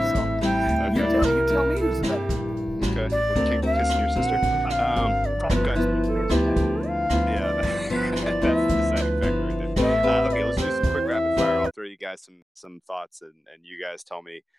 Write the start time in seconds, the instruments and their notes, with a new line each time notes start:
Already playing: upright bass A1, nylon-string guitar D3 G3 C4 E4, shakuhachi E5
0.15 upright bass A1, nylon-string guitar A2, kick, closed hi-hat
0.41 nylon-string guitar G3 C4 E4, shakuhachi G5, cross-stick, closed hi-hat
0.67 upright bass D2, closed hi-hat
0.95 nylon-string guitar G3 A#3 E4, shakuhachi D5, kick, closed hi-hat
1.22 upright bass C2, nylon-string guitar C3, shakuhachi A#4, kick, cross-stick, closed hi-hat
1.49 nylon-string guitar G3 A#3 E4, closed hi-hat
1.76 shakuhachi A4, closed hi-hat
2.02 upright bass G2, nylon-string guitar G3 A#3 E4, shakuhachi G4, kick, cross-stick, closed hi-hat
2.29 upright bass A#1, nylon-string guitar G2, kick, closed hi-hat
2.57 closed hi-hat
2.82 upright bass A1, nylon-string guitar G3 C#4 F#4, cross-stick, closed hi-hat
3.09 shakuhachi D5, kick, closed hi-hat
3.35 upright bass D2, nylon-string guitar D3 C4 F#4 A#4, kick, closed hi-hat
3.62 nylon-string guitar C4 F#4 A#4, shakuhachi F5, closed hi-hat
3.89 cross-stick, closed hi-hat
4.15 upright bass A#1, nylon-string guitar C4 F#4 A#4, shakuhachi F#5, kick, closed hi-hat
4.43 upright bass A#1, nylon-string guitar D3, kick, closed hi-hat
4.70 shakuhachi F5, cross-stick, closed hi-hat
4.96 upright bass G#1, nylon-string guitar C4 F#4 A#4, closed hi-hat
5.23 shakuhachi D5, kick, closed hi-hat
5.50 upright bass G1, nylon-string guitar G2 F3 B3 E4, shakuhachi B4, kick, cross-stick, closed hi-hat
5.75 nylon-string guitar F3 B3 E4, closed hi-hat
6.03 closed hi-hat
6.07 shakuhachi A4
6.29 upright bass D2, nylon-string guitar F3 B3 E4, shakuhachi G4, kick, cross-stick, closed hi-hat
6.56 upright bass D2, nylon-string guitar D3, kick, closed hi-hat
6.83 closed hi-hat
6.87 shakuhachi F5
7.10 upright bass D2, nylon-string guitar F3 B3 E4, cross-stick, closed hi-hat
7.36 kick, closed hi-hat
7.41 shakuhachi D5
7.63 upright bass G1, nylon-string guitar G2, kick, closed hi-hat
7.90 nylon-string guitar F3 B3 E4, closed hi-hat
7.94 shakuhachi B4
8.16 cross-stick, closed hi-hat
8.22 shakuhachi D5
8.42 upright bass D2, nylon-string guitar F3 B3 E4, kick, closed hi-hat
8.48 shakuhachi E5
8.69 upright bass D2, nylon-string guitar D3, kick, closed hi-hat
8.96 cross-stick, closed hi-hat
9.01 shakuhachi B4
9.22 upright bass G1, nylon-string guitar F3 B3 E4, closed hi-hat
9.50 kick, closed hi-hat
9.76 upright bass A1, nylon-string guitar A3 C4 G4 B4, kick, cross-stick, closed hi-hat
9.82 shakuhachi E5
10.03 nylon-string guitar C4 G4 B4, closed hi-hat
10.30 shakuhachi D5, closed hi-hat
10.57 upright bass E2, nylon-string guitar C4 G4, shakuhachi C5, kick, cross-stick, closed hi-hat
10.83 upright bass E2, nylon-string guitar E3, kick, closed hi-hat
11.11 shakuhachi E5, closed hi-hat
11.37 upright bass E2, nylon-string guitar C4 G4 B4, cross-stick, closed hi-hat
11.64 shakuhachi B4, kick, closed hi-hat